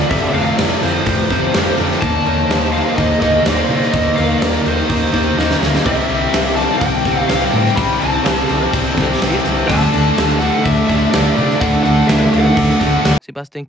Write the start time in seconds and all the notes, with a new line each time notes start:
Already playing: C3 F3
0.10 F1 F2 C3 F3 E5, kick, crash
0.34 F1 F2 C3 F3 F5, crash
0.58 F1 F2 C3 F3 D5, snare, crash
0.82 F1 F2 C3 F3 C5, crash
1.06 F1 F2 C3 F3, kick, crash
1.30 F1 F2 C3 F3, kick, snare, crash
1.54 F1 F2 C3 F3, snare, crash
1.78 F1 F2 C3 F3, crash
1.91 snare
2.02 D#2 D#3 A#3 D#4 A5, kick, crash
2.26 D#2 D#3 A#3 D#4, crash
2.50 D#2 D#3 A#3 D#4, snare, crash
2.73 D#3 A#3 D#4 F5, crash
2.96 D#2 D#3 A#3 D#4 D#5, kick, crash
3.20 D#2 D#3 A#3 D#4 D#5, kick, snare, crash
3.45 D#2 D#3 A#3 D#4 D5, snare, crash
3.69 C3 D#3 A#3 D#4, crash
3.82 snare
3.91 D#2 D#3 D#5, kick, crash
3.96 A#3 D#4
4.16 D#2 D#3 A#3 D#4 F5, crash
4.39 D#2 D#3 A#3 D5, snare, crash
4.43 D#4
4.65 D#2 D#3 A#3 D#4 C5, crash
4.89 D#2 D#3 A#3 D#4, kick, crash
5.13 D#2 D#3 A#3 D#4, kick, crash
5.37 D#2 D#3 A#3 D#4, snare
5.51 snare
5.61 D2 D#3 A#3 D#4, snare
5.75 snare
5.85 C2 C3 G3 C4 E5, kick, crash
6.08 C2 C3 G3 C4, crash
6.33 C2 C3 G3 C4, snare, crash
6.55 C3 G3 C4 A5, crash
6.78 C2 C3 G3 G5, kick, crash
6.82 C4
7.05 C2 C3 G3 C4, kick, snare, crash
7.28 C2 C3 G3 C4 F5, snare, crash
7.51 A2 C3 G3 C4 G5, crash
7.66 snare
7.76 C2 C3 G3 C4 B5, kick, crash
8.00 C2 C3 G3 C4 A5, crash
8.25 C2 C3 G3 C4, snare, crash
8.48 C2 C3 G3 C4, crash
8.73 C2 C3 G3 C4, kick, crash
8.97 C2 C3 G3 C4, kick, snare, crash
9.21 C2 C3 G3 C4, snare, crash
9.45 C2 C3 G3 C4, crash
9.68 D2 D3 A3 D4 A5, kick, crash
9.93 D2 D3 A3 D4, crash
10.17 D2 D3 A3 D4, snare, crash
10.39 D3 A3 D4 F#5, crash
10.64 D2 D3 A3 D4 E5, kick, crash
10.88 D2 D3 A3 D4 E5, kick, snare, crash
11.11 D3 A3 D4 D5, snare, crash
11.15 D2
11.37 C3 D3 A3 D4, crash
11.50 snare
11.60 D2 D3 A3 D4 F#5, kick, crash
11.83 D2 D3 A3 D4 F#5, crash
12.07 D2 D3 A3 D4 E5, snare, crash
12.32 D2 D3 A3 D4 F#5, crash
12.56 D2 D3 A3 D4, kick, crash
12.79 D2 D3 A3 D4, kick, snare, crash
13.04 D2 D3 A3 D4, snare, crash